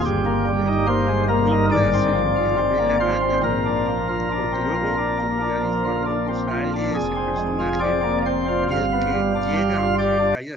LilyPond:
<<
  \new Staff \with { instrumentName = "Pipe organ" } { \time 4/4 \key bes \mixolydian \tempo 4 = 69 << { g'4 c''8 bes'8 d''4. c''8 | bes'2. r4 | \key f \dorian aes'4 d''8 c''8 f''4. d''8 | } \\ { g,16 bes16 g16 ees'16 bes16 aes16 bes16 ees'16 aes,16 c'16 f16 f'16 c'16 bes16 f'16 c'16 | bes,16 d'16 f16 f'16 d'16 c'16 f'16 d'16 bes16 d'16 f16 f'16 d'16 c'16 f'16 d'16 | f,16 c'16 aes16 f'16 c'16 bes16 c'16 f'16 g,16 b16 g16 d'16 g'16 f'16 g'16 d'16 | } >> }
  \new Staff \with { instrumentName = "Pipe organ" } { \clef bass \time 4/4 \key bes \mixolydian g,,2 aes,,2 | bes,,1 | \key f \dorian f,,2 g,,2 | }
>>